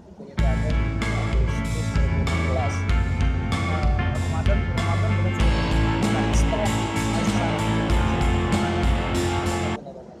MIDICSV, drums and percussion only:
0, 0, Header, 1, 2, 480
1, 0, Start_track
1, 0, Tempo, 625000
1, 300, Time_signature, 4, 2, 24, 8
1, 7499, End_track
2, 0, Start_track
2, 0, Title_t, "Drums"
2, 298, Note_on_c, 9, 46, 43
2, 299, Note_on_c, 9, 36, 90
2, 375, Note_off_c, 9, 46, 0
2, 376, Note_off_c, 9, 36, 0
2, 539, Note_on_c, 9, 36, 70
2, 616, Note_off_c, 9, 36, 0
2, 780, Note_on_c, 9, 46, 41
2, 782, Note_on_c, 9, 37, 95
2, 857, Note_off_c, 9, 46, 0
2, 859, Note_off_c, 9, 37, 0
2, 1021, Note_on_c, 9, 36, 69
2, 1098, Note_off_c, 9, 36, 0
2, 1264, Note_on_c, 9, 46, 49
2, 1341, Note_off_c, 9, 46, 0
2, 1503, Note_on_c, 9, 36, 76
2, 1579, Note_off_c, 9, 36, 0
2, 1742, Note_on_c, 9, 46, 40
2, 1744, Note_on_c, 9, 37, 91
2, 1819, Note_off_c, 9, 46, 0
2, 1821, Note_off_c, 9, 37, 0
2, 2223, Note_on_c, 9, 36, 98
2, 2223, Note_on_c, 9, 46, 39
2, 2300, Note_off_c, 9, 36, 0
2, 2300, Note_off_c, 9, 46, 0
2, 2463, Note_on_c, 9, 36, 74
2, 2540, Note_off_c, 9, 36, 0
2, 2702, Note_on_c, 9, 46, 40
2, 2704, Note_on_c, 9, 37, 97
2, 2779, Note_off_c, 9, 46, 0
2, 2781, Note_off_c, 9, 37, 0
2, 2944, Note_on_c, 9, 36, 71
2, 3020, Note_off_c, 9, 36, 0
2, 3186, Note_on_c, 9, 46, 46
2, 3263, Note_off_c, 9, 46, 0
2, 3425, Note_on_c, 9, 36, 76
2, 3502, Note_off_c, 9, 36, 0
2, 3667, Note_on_c, 9, 46, 36
2, 3669, Note_on_c, 9, 37, 94
2, 3744, Note_off_c, 9, 46, 0
2, 3745, Note_off_c, 9, 37, 0
2, 4147, Note_on_c, 9, 36, 103
2, 4150, Note_on_c, 9, 49, 76
2, 4224, Note_off_c, 9, 36, 0
2, 4227, Note_off_c, 9, 49, 0
2, 4388, Note_on_c, 9, 36, 73
2, 4388, Note_on_c, 9, 42, 59
2, 4464, Note_off_c, 9, 36, 0
2, 4465, Note_off_c, 9, 42, 0
2, 4628, Note_on_c, 9, 42, 83
2, 4629, Note_on_c, 9, 38, 98
2, 4704, Note_off_c, 9, 42, 0
2, 4706, Note_off_c, 9, 38, 0
2, 4864, Note_on_c, 9, 42, 62
2, 4866, Note_on_c, 9, 36, 80
2, 4941, Note_off_c, 9, 42, 0
2, 4943, Note_off_c, 9, 36, 0
2, 5110, Note_on_c, 9, 42, 82
2, 5187, Note_off_c, 9, 42, 0
2, 5345, Note_on_c, 9, 42, 58
2, 5422, Note_off_c, 9, 42, 0
2, 5469, Note_on_c, 9, 38, 26
2, 5545, Note_off_c, 9, 38, 0
2, 5584, Note_on_c, 9, 42, 74
2, 5586, Note_on_c, 9, 38, 88
2, 5661, Note_off_c, 9, 42, 0
2, 5663, Note_off_c, 9, 38, 0
2, 5825, Note_on_c, 9, 42, 57
2, 5902, Note_off_c, 9, 42, 0
2, 6066, Note_on_c, 9, 36, 94
2, 6066, Note_on_c, 9, 42, 73
2, 6143, Note_off_c, 9, 36, 0
2, 6143, Note_off_c, 9, 42, 0
2, 6306, Note_on_c, 9, 36, 81
2, 6308, Note_on_c, 9, 42, 53
2, 6383, Note_off_c, 9, 36, 0
2, 6385, Note_off_c, 9, 42, 0
2, 6545, Note_on_c, 9, 42, 70
2, 6547, Note_on_c, 9, 38, 100
2, 6622, Note_off_c, 9, 42, 0
2, 6624, Note_off_c, 9, 38, 0
2, 6785, Note_on_c, 9, 36, 83
2, 6786, Note_on_c, 9, 42, 53
2, 6861, Note_off_c, 9, 36, 0
2, 6863, Note_off_c, 9, 42, 0
2, 7024, Note_on_c, 9, 42, 80
2, 7100, Note_off_c, 9, 42, 0
2, 7264, Note_on_c, 9, 42, 55
2, 7340, Note_off_c, 9, 42, 0
2, 7499, End_track
0, 0, End_of_file